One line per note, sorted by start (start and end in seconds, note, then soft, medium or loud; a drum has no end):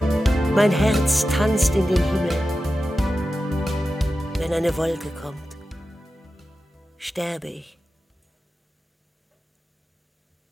0.00 0.17 D2 loud
0.00 0.22 F3 medium
0.00 0.19 A3 medium
0.00 0.20 E4 medium
0.00 0.22 E4 medium
0.00 0.20 F4 medium
0.00 2.94 A4 medium
0.00 0.22 B4 medium
0.00 0.20 D5 medium
0.00 2.95 D5 medium
0.00 0.23 E5 medium
0.00 0.23 D6 medium
0.10 closed hi-hat medium
0.25 0.50 D2 loud
0.25 1.24 D3 medium
0.25 2.95 F3 medium
0.25 1.54 A3 medium
0.25 1.54 C4 medium
0.25 2.95 C4 medium
0.25 1.54 F4 medium
0.25 2.95 A4 medium
0.25 2.96 C5 medium
0.25 1.54 C5 medium
0.25 2.96 C6 medium
0.25 kick loud
0.25 closed hi-hat medium
0.45 closed hi-hat soft
0.60 closed hi-hat medium
0.79 0.90 D2 medium
0.79 closed hi-hat soft
0.94 1.19 D2 loud
0.94 cross-stick loud
0.94 closed hi-hat medium
1.13 closed hi-hat soft
1.28 1.53 D2 loud
1.28 closed hi-hat medium
1.47 closed hi-hat soft
1.62 1.87 D2 loud
1.62 kick medium
1.62 closed hi-hat medium
1.81 closed hi-hat soft
1.96 2.21 D2 medium
1.96 2.92 A3 medium
1.96 2.92 C4 medium
1.96 2.92 F4 medium
1.96 2.93 D5 medium
1.96 kick medium
1.96 closed hi-hat medium
2.15 closed hi-hat soft
2.30 2.55 D2 loud
2.30 cross-stick loud
2.30 closed hi-hat medium
2.49 closed hi-hat medium
2.64 2.89 D2 loud
2.64 closed hi-hat medium
2.83 closed hi-hat soft
2.98 3.23 D2 loud
2.98 3.97 D3 medium
2.98 4.26 G3 medium
2.98 5.67 G3 medium
2.98 4.27 B3 medium
2.98 4.27 D4 medium
2.98 5.67 D4 medium
2.98 8.40 G4 medium
2.98 5.67 B4 medium
2.98 8.40 B4 medium
2.98 4.27 B4 medium
2.98 5.69 D5 medium
2.98 8.40 B5 medium
2.98 kick medium
2.98 closed hi-hat medium
3.17 closed hi-hat soft
3.33 closed hi-hat medium
3.51 3.62 D2 medium
3.51 closed hi-hat soft
3.67 3.91 D2 loud
3.67 cross-stick loud
3.67 closed hi-hat medium
3.86 closed hi-hat soft
4.01 4.25 D2 medium
4.01 kick medium
4.01 closed hi-hat medium
4.20 closed hi-hat soft
4.35 4.59 D2 loud
4.35 kick medium
4.35 closed hi-hat medium
4.54 closed hi-hat soft
4.68 4.94 D2 medium
4.68 5.65 G3 medium
4.68 5.65 B3 medium
4.68 5.65 D4 medium
4.68 5.65 B4 medium
4.68 kick medium
4.68 closed hi-hat medium
4.88 closed hi-hat soft
5.03 5.28 D2 loud
5.03 cross-stick medium
5.03 closed hi-hat medium
5.22 closed hi-hat medium
5.37 5.62 D2 loud
5.37 closed hi-hat medium
5.56 closed hi-hat soft
5.71 5.96 D2 loud
5.71 6.70 D3 medium
5.71 6.99 G3 medium
5.71 8.40 G3 medium
5.71 6.99 B3 medium
5.71 8.40 E4 medium
5.71 7.00 E4 medium
5.71 8.40 B4 medium
5.71 7.00 B4 medium
5.71 8.41 E5 medium
5.71 kick medium
5.71 closed hi-hat medium
5.90 closed hi-hat soft
6.05 closed hi-hat medium
6.24 6.35 D2 loud
6.24 closed hi-hat soft
6.39 6.64 D2 loud
6.39 cross-stick loud
6.39 closed hi-hat medium
6.58 closed hi-hat soft
6.74 6.98 D2 medium
6.74 closed hi-hat medium
6.92 closed hi-hat soft
7.08 7.32 D2 loud
7.08 kick medium
7.08 closed hi-hat medium
7.26 closed hi-hat soft
7.41 7.66 D2 medium
7.41 8.38 G3 medium
7.41 8.38 B3 medium
7.41 8.38 E4 medium
7.41 7.76 D5 medium
7.41 kick medium
7.41 closed hi-hat medium
7.61 closed hi-hat soft
7.76 8.00 D2 medium
7.76 cross-stick medium
7.76 closed hi-hat medium
7.95 8.09 D5 medium
7.95 closed hi-hat soft
8.10 8.34 D2 medium
8.10 8.28 G4 medium
8.10 8.28 E5 medium
8.10 kick medium
8.10 closed hi-hat medium
8.28 8.61 B4 soft
8.28 8.61 G5 medium
8.28 closed hi-hat soft